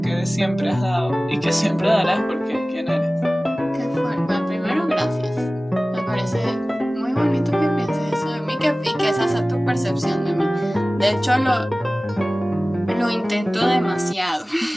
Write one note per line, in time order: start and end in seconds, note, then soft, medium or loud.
0.00 0.71 B2 medium
0.00 0.72 E3 medium
0.00 0.38 G3 medium
0.00 0.60 D4 soft
0.00 0.72 E4 soft
0.00 0.38 B4 medium
0.41 0.73 G3 medium
0.61 0.72 D4 soft
0.73 1.43 B2 medium
0.97 1.43 F#4 medium
1.09 1.31 C#3 medium
1.09 1.46 A4 medium
1.31 1.43 D3 medium
1.44 2.16 E3 medium
1.44 1.80 G#3 soft
1.44 2.14 D4 soft
1.44 2.18 E4 medium
1.48 1.82 B4 medium
1.80 2.03 F#3 medium
1.80 2.04 B4 medium
2.04 2.16 G#3 medium
2.04 2.52 C5 loud
2.16 3.57 A3 medium
2.16 2.52 C4 medium
2.16 3.58 G4 medium
2.16 2.40 A4 medium
2.41 2.53 A4 soft
2.53 3.22 C4 medium
2.53 2.89 C5 medium
2.88 3.57 E3 medium
2.88 3.24 D5 medium
3.22 3.45 B3 medium
3.22 3.45 D5 medium
3.45 3.58 C4 medium
3.45 3.94 E5 loud
3.58 4.28 C#3 medium
3.58 4.28 C#4 soft
3.58 4.29 E4 medium
3.58 3.81 B4 medium
3.83 3.95 B4 medium
3.94 4.17 D#3 medium
3.94 4.30 B4 medium
4.17 4.28 E3 medium
4.29 4.99 F#3 medium
4.29 4.64 C#4 medium
4.29 5.00 E4 medium
4.29 4.53 A#4 medium
4.34 4.68 C#5 medium
4.54 5.01 A#4 soft
4.65 4.88 G#3 medium
4.71 4.91 C#5 medium
4.88 5.00 A#3 medium
4.88 5.38 D#5 loud
5.00 6.06 B2 medium
5.00 5.36 B3 medium
5.00 5.36 D#4 medium
5.00 5.22 G#4 medium
5.23 6.31 G#4 soft
5.37 6.43 B3 medium
5.37 6.43 D#4 soft
5.72 6.42 F#3 medium
5.76 5.97 D#5 medium
5.97 6.13 C#5 loud
6.07 6.31 B2 medium
6.13 6.33 B4 medium
6.32 6.45 A#2 medium
6.32 6.49 A#4 loud
6.44 7.14 A3 medium
6.44 6.79 C4 medium
6.44 6.79 G4 medium
6.49 6.70 C5 medium
6.69 6.81 E5 loud
6.80 7.14 C4 medium
6.80 7.14 G4 medium
7.16 7.86 A#2 medium
7.16 7.51 F3 medium
7.16 7.51 D4 medium
7.16 7.39 G#4 medium
7.16 7.53 A#4 medium
7.52 7.87 F3 medium
7.52 7.86 D4 medium
7.52 7.88 G4 medium
7.88 8.21 D#3 medium
7.88 9.29 G3 soft
7.88 9.30 D4 soft
7.88 9.19 D#4 soft
7.88 8.10 A#4 medium
8.13 8.47 A#4 loud
8.22 8.58 D#3 medium
8.48 8.60 C5 loud
8.59 8.94 D#3 medium
8.59 8.83 C5 medium
8.86 8.97 A#4 loud
8.95 9.15 D3 medium
8.99 9.33 G4 medium
9.16 9.30 C3 medium
9.21 10.02 F4 medium
9.29 10.00 A#2 medium
9.29 10.02 F3 soft
9.29 9.52 C#4 soft
9.54 10.01 C#4 soft
9.66 9.88 C3 medium
9.88 10.02 C#3 medium
10.02 10.72 D#3 medium
10.02 10.38 G3 soft
10.02 10.73 C4 soft
10.02 10.25 F4 soft
10.02 10.39 G4 soft
10.25 10.76 F4 soft
10.38 10.61 F3 medium
10.38 10.75 G4 medium
10.62 10.74 G3 medium
10.74 11.08 G#2 medium
10.74 12.16 G#3 soft
10.74 12.17 A#3 soft
10.74 12.16 F4 medium
10.74 10.98 A#4 medium
11.00 11.11 A#4 medium
11.09 11.44 G#2 medium
11.09 11.34 A#4 medium
11.37 11.43 C5 medium
11.46 11.80 G#2 medium
11.46 11.70 C5 loud
11.72 11.83 A#4 loud
11.80 12.03 A#2 medium
11.85 12.09 C5 medium
12.03 12.16 G#2 medium
12.09 12.19 A#4 medium
12.16 12.88 G2 medium
12.16 12.74 G3 soft
12.16 12.87 A#3 soft
12.16 12.40 F4 soft
12.21 12.90 C#5 medium
12.41 12.88 F4 soft
12.52 12.75 D#3 medium
12.74 12.88 F3 medium
12.88 13.24 F#3 medium
12.88 13.60 A#3 medium
12.88 13.59 E4 medium
12.88 13.10 A#4 medium
13.11 13.58 A#4 medium
13.24 13.46 G#3 medium
13.46 13.59 F#3 medium
13.61 13.95 F3 medium
13.61 14.13 C4 medium
13.61 14.13 D#4 medium
13.61 13.83 G4 medium
13.85 14.13 G4 medium
13.96 14.13 F3 medium